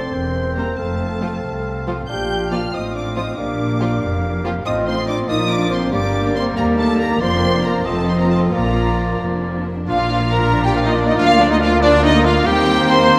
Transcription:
Already playing: french horn section C4, bassoon C4, clarinet A4, flute section C5, oboe A5, violin section C6
0.13 double bass section E1, cello section E2, clarinet A#4, oboe G5
0.56 viola section G3 A#3, french horn section A#3, violin section C4 C5 A#5, flute section A#4
0.78 double bass section F1, cello section F2, french horn section A3, clarinet A4, flute section A4, oboe F5, violin section A5
1.21 viola section F3 A3, violin section F4 C5
1.43 cello section C2, double bass section C2
1.87 viola section F3 A3, violin section F4 C5
2.08 double bass section A#1, cello section A#2, bassoon D4, clarinet F4, french horn section G4, flute section G5, violin section G6
2.51 viola section F3 A#3, french horn section F4, violin section F4 D5 F6, flute section F5
2.71 double bass section A1, cello section A2, bassoon C4, french horn section D#4, flute section D#5, violin section D#6
2.94 french horn section D4, flute section D5, violin section D6
3.15 viola section F3 C4, french horn section D#4, violin section F4 C5 D#6, flute section D#5
3.36 double bass section A#1, cello section A#2, bassoon A#3, french horn section D4, clarinet G4, flute section D5, oboe F5, violin section D6
3.80 viola section F3 A#3, violin section F4 G4
4.01 double bass section F1, cello section F2
4.44 viola section F3 A#3, violin section F4 G4
4.65 double bass section A1, cello section A2, viola section F3 C4, violin section A3 F4 D#6, bassoon C4, french horn section D#4, clarinet F4, flute section D#5, oboe F5
4.76 violin section C4
4.86 french horn section C4, violin section D#4 C6, flute section C5
4.97 violin section F4, oboe D#5
5.07 french horn section D4, violin section D#4 D6, flute section D5
5.18 violin section C4
5.28 double bass section A#1, cello section A#2, viola section A#3, violin section A#3 D#6, bassoon A#3, french horn section D#4, clarinet F4, oboe D5, flute section D#5
5.39 violin section D4
5.50 violin section A#3 D6, french horn section D4, flute section D5
5.60 violin section D4
5.70 violin section A#3 C6, french horn section C4, flute section C5
5.81 violin section D4
5.91 double bass section G1, cello section G2, violin section G3 A#4 D6, viola section G3, bassoon A#3, french horn section D4, clarinet G4, flute section D5, oboe D5
6.03 violin section A#3
6.14 violin section D4
6.25 violin section A#3
6.35 violin section G3 C6, french horn section C4, flute section C5
6.47 violin section A#3
6.56 cello section D#2, double bass section D#2, violin section G3 A#5, bassoon A#3, french horn section A#3, clarinet G4, flute section A#4, oboe D5
6.68 violin section A#3
6.78 french horn section A3, violin section D4 A5, flute section A4
6.88 violin section D#4
6.99 french horn section A#3, violin section D4 A#5, flute section A#4
7.11 violin section A#3
7.21 double bass section F1, cello section F2, viola section F3, violin section A#3 C6, bassoon A#3, french horn section C4, clarinet F4, flute section C5, oboe D5
7.32 violin section D4
7.43 violin section A#3
7.54 violin section D4
7.64 violin section A#3 A#5, french horn section A#3, flute section A#4
7.74 violin section D4
7.85 double bass section F1, cello section F2, violin section A3 F4 A5, french horn section A3, viola section C4, bassoon C4, clarinet F4, flute section A4, oboe D#5
7.96 violin section C4
8.07 french horn section C4, violin section D#4 C6, flute section C5
8.18 french horn section A#3, violin section C4 A#5, flute section A#4
8.29 violin section A3 A5, french horn section A3, flute section A4
8.40 violin section C4
8.51 double bass section A#1, cello section A#2, french horn section A#3, violin section A#3 A#5, viola section A#3, bassoon A#3, clarinet F4, flute section A#4, oboe D5
8.63 violin section D4
8.74 violin section A#3
8.86 violin section D4
8.97 violin section A#3
9.09 violin section D4
9.21 double bass section F1, cello section F2, violin section A#3
9.32 violin section D4
9.43 violin section A#3
9.55 violin section D4
9.66 violin section A#3
9.77 violin section D4
9.88 double bass section A#1, cello section A#2, viola section F3 D4, french horn section A#3 D4, bassoon A#3, violin section F4 F5, clarinet F4, trumpet F4, oboe D5, flute section F5
9.99 viola section A#3 F4
10.09 viola section F3 D4
10.21 viola section A#3 F4
10.30 viola section F3 D4, trumpet A#4, violin section A#4 A#5, flute section A#5
10.41 viola section A#3 F4
10.52 viola section F3 D4
10.63 viola section A#3 F4, trumpet G4, violin section G4 G5, flute section G5
10.73 viola section F3 D4, trumpet F4, violin section F4 F5, flute section F5
10.84 viola section A#3 F4, trumpet D#4, violin section D#4 D#5, flute section D#5
10.95 viola section F3 D4, trumpet D4, violin section D4 D5, flute section D5
11.05 viola section A#3 F4, violin section D#4 D#5, trumpet D#4, flute section D#5
11.16 cello section D2, double bass section D2, viola section F3 D4, french horn section A#3 D4, trumpet F4, violin section F4 F5, flute section F5
11.27 viola section A#3 F4
11.38 viola section F3 D4, trumpet D4, violin section D4 D5, flute section D5
11.48 viola section A#3 F4, violin section D#4 D#5, trumpet D#4, flute section D#5
11.59 viola section F3 D4, violin section F4 F5, trumpet F4, flute section F5
11.70 viola section A#3 F4
11.81 viola section F3 D4, french horn section A#3 D4, trumpet D4, violin section D4 D5, flute section D5
11.91 viola section A#3 F4
12.02 viola section F3 D4, trumpet D#4, violin section D#4 D#5, flute section D#5
12.12 viola section A#3 F4
12.23 viola section F3 D4, trumpet F4, violin section F4 F5, flute section F5
12.34 viola section A#3 F4
12.45 double bass section D#2, cello section D#2, viola section G3 C4, bassoon A#3, french horn section A#3 C4, clarinet D#4, trumpet G4, violin section G4 G5, oboe C5, flute section G5
12.56 viola section A#3 D#4
12.67 viola section G3 C4
12.77 viola section A#3 D#4
12.88 viola section G3 C4, trumpet C5, violin section C5 C6, flute section C6
12.99 viola section A#3 D#4
13.10 viola section G3 C4

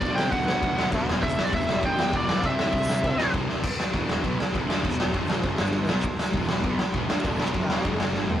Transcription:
Already playing: lead electric guitar D5
0.01 picked electric bass D2, distorted electric guitar B2 F#3 B3, kick, ride
0.15 picked electric bass C3, lead electric guitar G5, snare
0.32 picked electric bass D2, lead electric guitar F#5, kick, ride
0.48 picked electric bass D2, snare
0.62 picked electric bass D2, kick, ride
0.75 picked electric bass D2, distorted electric guitar B2 F#3 B3, snare
0.91 picked electric bass D2, distorted electric guitar B2 F#3 B3, kick, ride
1.07 picked electric bass E1, distorted electric guitar E2 B2 E3, snare
1.23 picked electric bass E1, lead electric guitar E5, kick, ride
1.38 picked electric bass B1, snare
1.45 lead electric guitar D5
1.53 picked electric bass E1, lead electric guitar E5, kick, ride
1.67 picked electric bass E1, snare
1.80 picked electric bass E1, distorted electric guitar E2 B2 E3, kick, ride
1.86 lead electric guitar G5
1.96 picked electric bass E2, distorted electric guitar E2 B2 E3, snare
2.13 picked electric bass E1, lead electric guitar D5, kick, ride
2.28 picked electric bass B1, snare
2.41 picked electric bass C2, distorted electric guitar C3 G3 C4, kick, ride
2.47 lead electric guitar E5
2.59 picked electric bass A2, snare
2.73 picked electric bass C2, kick, ride
2.89 picked electric bass C2, snare
3.03 picked electric bass C2, kick, ride
3.17 picked electric bass C2, distorted electric guitar C3 G3 C4, snare
3.31 picked electric bass C2, distorted electric guitar C3 G3 C4, kick, ride
3.47 picked electric bass C2, snare
3.63 kick, crash
3.80 snare
3.92 picked electric bass E1, distorted electric guitar E2 B2 E3, kick, ride
4.09 snare
4.22 picked electric bass B1, distorted electric guitar B2 F#3 B3, kick, ride
4.40 snare
4.52 picked electric bass E1, distorted electric guitar E2 B2 E3, kick, ride
4.66 picked electric bass D2, distorted electric guitar D3 A3 D4, snare
4.82 picked electric bass E1, distorted electric guitar E2 B2 E3, kick, ride
5.00 snare
5.13 picked electric bass F#1, distorted electric guitar F#2 C#3 F#3, kick, ride
5.27 picked electric bass E1, distorted electric guitar E2 B2 E3, snare
5.43 picked electric bass F#1, distorted electric guitar F#2 C#3 F#3, kick, ride
5.58 picked electric bass G1, distorted electric guitar G2 D3 G3, snare
5.73 ride
5.89 picked electric bass B1, distorted electric guitar B2 F#3 B3, snare
6.04 kick, ride
6.19 snare
6.32 picked electric bass E1, distorted electric guitar E2 B2 E3, kick, ride
6.49 snare
6.63 picked electric bass B1, distorted electric guitar B2 F#3 B3, kick, ride
6.79 snare
6.94 picked electric bass E1, distorted electric guitar E2 B2 E3, kick, ride
7.09 picked electric bass D2, distorted electric guitar D3 A3 D4, snare
7.23 picked electric bass E1, distorted electric guitar E2 B2 E3, kick, ride
7.40 snare
7.54 picked electric bass F#1, distorted electric guitar F#2 C#3 F#3, kick, ride
7.70 picked electric bass E1, distorted electric guitar E2 B2 E3, snare
7.83 picked electric bass F#1, distorted electric guitar F#2 C#3 F#3, kick, ride
8.00 snare
8.14 picked electric bass G1, distorted electric guitar G2 D3 G3, snare
8.30 floor tom

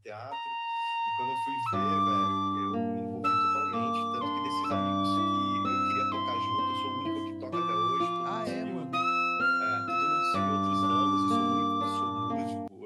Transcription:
0.31 tin whistle A#5
1.66 tin whistle E6
1.73 nylon-string guitar G2, tin whistle D6
2.23 nylon-string guitar D4
2.73 nylon-string guitar A#3
3.24 nylon-string guitar D4, tin whistle E6
3.73 nylon-string guitar A#3, tin whistle D6
4.21 nylon-string guitar D4, tin whistle C6
4.64 tin whistle E6
4.70 nylon-string guitar G2, tin whistle D6
5.18 nylon-string guitar E4
5.65 nylon-string guitar C4, tin whistle E6
6.11 nylon-string guitar E4, tin whistle C6
6.58 nylon-string guitar C4
7.05 nylon-string guitar E4
7.52 nylon-string guitar F3, tin whistle D6
8.00 nylon-string guitar F4
8.47 nylon-string guitar C4
8.93 nylon-string guitar F4, tin whistle E6
9.39 nylon-string guitar C4, tin whistle F6
9.87 nylon-string guitar F4, tin whistle E6
10.34 nylon-string guitar G2, tin whistle D6
10.83 nylon-string guitar D4
11.30 nylon-string guitar A#3
11.81 nylon-string guitar D4
12.30 nylon-string guitar A#3

